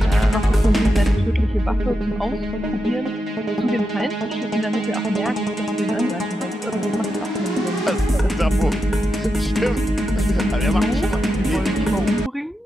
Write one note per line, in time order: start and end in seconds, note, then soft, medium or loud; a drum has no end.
0.00 0.08 G#1 medium
0.00 1.15 G#3 medium
0.00 0.07 G#3 medium
0.00 0.06 A3 medium
0.00 1.15 D#4 medium
0.00 1.17 G#4 medium
0.00 1.17 G#5 medium
0.00 cross-stick medium
0.00 closed hi-hat medium
0.12 0.19 G#1 loud
0.12 0.18 G#3 medium
0.12 0.17 G#3 medium
0.12 open hi-hat loud
0.12 ride medium
0.22 0.29 G#1 loud
0.22 0.25 G#3 loud
0.22 0.28 G#4 medium
0.22 closed hi-hat medium
0.33 0.39 G#3 medium
0.33 0.38 G#3 medium
0.33 cross-stick soft
0.33 closed hi-hat loud
0.43 0.50 G#1 medium
0.43 0.50 G#3 medium
0.43 0.49 F#4 medium
0.43 closed hi-hat medium
0.54 0.61 G#1 loud
0.54 0.59 G#3 medium
0.54 cross-stick medium
0.54 open hi-hat loud
0.54 ride medium
0.64 0.71 G#1 loud
0.64 0.70 G#3 medium
0.64 0.71 A3 medium
0.64 closed hi-hat medium
0.75 0.80 D#4 loud
0.75 snare loud
0.75 closed hi-hat loud
0.85 0.92 A1 medium
0.85 0.88 G#3 loud
0.85 0.91 G#3 medium
0.85 cross-stick soft
0.85 closed hi-hat medium
0.96 1.03 G#1 loud
0.96 1.01 G#3 medium
0.96 snare medium
0.96 open hi-hat loud
0.96 ride medium
1.06 1.13 G#1 medium
1.06 1.11 G#3 medium
1.06 1.09 A3 medium
1.06 snare medium
1.06 closed hi-hat medium
1.17 7.87 G#3 medium
1.17 1.21 G#3 medium
1.17 12.26 D#4 medium
1.17 closed hi-hat medium
1.17 crash medium
1.17 sub drop medium
1.27 closed hi-hat medium
1.38 1.40 C4 medium
1.38 closed hi-hat medium
1.48 closed hi-hat medium
1.59 closed hi-hat medium
1.69 1.73 A3 medium
1.69 closed hi-hat medium
1.80 1.86 G#3 medium
1.80 12.26 G#4 medium
1.80 closed hi-hat medium
1.90 1.93 G#3 loud
1.90 closed hi-hat medium
2.01 2.07 G#3 medium
2.01 closed hi-hat medium
2.11 2.18 G#3 medium
2.11 closed hi-hat medium
2.22 closed hi-hat medium
2.32 2.36 G#3 medium
2.32 closed hi-hat medium
2.42 closed hi-hat medium
2.53 2.57 A3 medium
2.53 closed hi-hat medium
2.63 2.75 D#4 medium
2.63 closed hi-hat medium
2.74 2.77 G#3 loud
2.74 closed hi-hat medium
2.82 2.89 G#3 medium
2.82 5.21 G#5 medium
2.82 closed hi-hat medium
2.95 closed hi-hat medium
3.05 3.08 C4 medium
3.05 closed hi-hat medium
3.16 closed hi-hat medium
3.26 closed hi-hat medium
3.37 3.41 A3 medium
3.37 closed hi-hat soft
3.47 3.54 G#3 medium
3.47 closed hi-hat medium
3.58 3.60 G#3 medium
3.58 closed hi-hat medium
3.68 3.75 G#3 medium
3.68 closed hi-hat medium
3.79 3.85 G#3 medium
3.79 closed hi-hat medium
3.89 closed hi-hat medium
4.00 4.04 G#3 medium
4.00 closed hi-hat soft
4.10 closed hi-hat medium
4.21 4.25 A3 medium
4.21 closed hi-hat medium
4.31 4.43 D#4 medium
4.31 closed hi-hat medium
4.42 4.44 G#3 loud
4.42 closed hi-hat medium
4.52 4.57 G#3 medium
4.52 closed hi-hat medium
4.52 riser medium
4.63 closed hi-hat medium
4.73 4.76 C4 medium
4.73 closed hi-hat medium
4.84 closed hi-hat medium
4.94 closed hi-hat medium
5.05 5.09 A3 medium
5.05 9.00 F#5 medium
5.05 closed hi-hat soft
5.15 5.22 G#3 medium
5.15 closed hi-hat medium
5.26 5.28 G#3 loud
5.26 closed hi-hat medium
5.36 5.43 G#3 medium
5.36 closed hi-hat medium
5.47 5.53 G#3 medium
5.47 closed hi-hat medium
5.57 closed hi-hat medium
5.68 5.72 G#3 medium
5.68 closed hi-hat medium
5.78 closed hi-hat medium
5.89 5.93 A3 medium
5.89 closed hi-hat soft
5.99 6.11 D#4 medium
5.99 closed hi-hat medium
6.10 6.12 G#3 loud
6.10 closed hi-hat medium
6.20 6.24 G#3 medium
6.20 closed hi-hat medium
6.31 closed hi-hat soft
6.41 6.44 C4 medium
6.41 closed hi-hat medium
6.52 closed hi-hat soft
6.62 closed hi-hat medium
6.72 6.77 A3 medium
6.72 closed hi-hat soft
6.83 6.90 G#3 medium
6.83 closed hi-hat medium
6.93 6.96 G#3 medium
6.93 closed hi-hat medium
7.04 7.10 G#3 medium
7.04 closed hi-hat medium
7.14 7.21 G#3 medium
7.14 closed hi-hat soft
7.25 closed hi-hat medium
7.35 7.40 G#3 loud
7.35 closed hi-hat soft
7.46 closed hi-hat medium
7.56 7.79 C4 loud
7.56 closed hi-hat soft
7.67 closed hi-hat medium
7.77 7.80 G#3 medium
7.77 closed hi-hat soft
7.88 12.26 G#3 medium
7.88 7.92 G#3 medium
7.88 cross-stick soft
7.88 snare soft
7.88 closed hi-hat loud
7.88 riser medium
7.98 8.06 G#1 medium
7.98 closed hi-hat medium
8.09 8.16 G#1 loud
8.09 8.12 C4 medium
8.09 open hi-hat loud
8.19 8.27 G#1 medium
8.19 cross-stick medium
8.19 closed hi-hat medium
8.30 snare soft
8.30 closed hi-hat medium
8.40 8.48 G#1 medium
8.40 8.45 A3 medium
8.40 closed hi-hat medium
8.51 8.58 G#1 loud
8.51 8.57 G#3 medium
8.51 open hi-hat loud
8.61 8.69 G#1 medium
8.61 8.64 G#3 loud
8.61 cross-stick soft
8.61 closed hi-hat medium
8.72 8.78 G#3 medium
8.72 snare soft
8.72 closed hi-hat loud
8.82 8.90 G#1 medium
8.82 8.89 G#3 medium
8.82 closed hi-hat medium
8.93 9.00 G#1 loud
8.93 cross-stick medium
8.93 open hi-hat loud
9.03 9.10 G#1 medium
9.03 9.08 G#3 medium
9.03 closed hi-hat medium
9.14 12.26 G#5 medium
9.14 snare medium
9.14 closed hi-hat loud
9.24 9.31 G#1 medium
9.24 9.29 A3 medium
9.24 closed hi-hat medium
9.35 9.42 G#1 medium
9.35 9.47 D#4 medium
9.35 cross-stick soft
9.35 open hi-hat loud
9.45 9.52 G#1 medium
9.45 9.48 G#3 loud
9.45 closed hi-hat medium
9.56 9.60 G#3 medium
9.56 snare medium
9.56 closed hi-hat loud
9.66 9.73 G#1 medium
9.66 cross-stick medium
9.66 closed hi-hat medium
9.77 9.84 G#1 loud
9.77 9.79 C4 medium
9.77 open hi-hat loud
9.87 9.94 G#1 medium
9.87 closed hi-hat medium
9.98 snare medium
9.98 closed hi-hat medium
10.08 10.15 G#1 medium
10.08 10.13 A3 medium
10.08 cross-stick soft
10.08 closed hi-hat soft
10.19 10.26 G#1 loud
10.19 10.25 G#3 medium
10.19 open hi-hat loud
10.29 10.36 G#1 loud
10.29 10.32 G#3 medium
10.29 closed hi-hat medium
10.40 10.46 G#3 medium
10.40 cross-stick medium
10.40 snare medium
10.40 closed hi-hat medium
10.50 10.57 G#1 medium
10.50 10.57 G#3 medium
10.50 closed hi-hat medium
10.61 10.68 G#1 loud
10.61 open hi-hat loud
10.71 10.78 G#1 medium
10.71 10.76 G#3 medium
10.71 closed hi-hat medium
10.82 cross-stick soft
10.82 snare medium
10.82 closed hi-hat medium
10.92 10.99 G#1 medium
10.92 10.96 A3 medium
10.92 closed hi-hat medium
11.03 11.10 G#1 loud
11.03 11.15 D#4 medium
11.03 open hi-hat loud
11.13 11.20 G#1 medium
11.13 11.16 G#3 loud
11.13 cross-stick medium
11.13 closed hi-hat medium
11.24 11.28 G#3 medium
11.24 snare medium
11.24 closed hi-hat medium
11.34 11.41 G#1 medium
11.34 closed hi-hat medium
11.45 11.52 G#1 loud
11.45 11.47 C4 medium
11.45 open hi-hat loud
11.55 11.62 G#1 medium
11.55 cross-stick soft
11.55 closed hi-hat medium
11.66 snare medium
11.66 closed hi-hat medium
11.76 11.83 G#1 medium
11.76 11.80 A3 medium
11.76 closed hi-hat medium
11.86 11.94 G#1 loud
11.86 11.93 G#3 medium
11.86 cross-stick medium
11.86 open hi-hat loud
11.97 12.04 G#1 loud
11.97 12.00 G#3 loud
11.97 closed hi-hat medium
12.07 12.14 G#3 medium
12.07 snare medium
12.07 closed hi-hat medium
12.18 12.25 G#1 medium
12.18 12.25 G#3 medium
12.18 closed hi-hat medium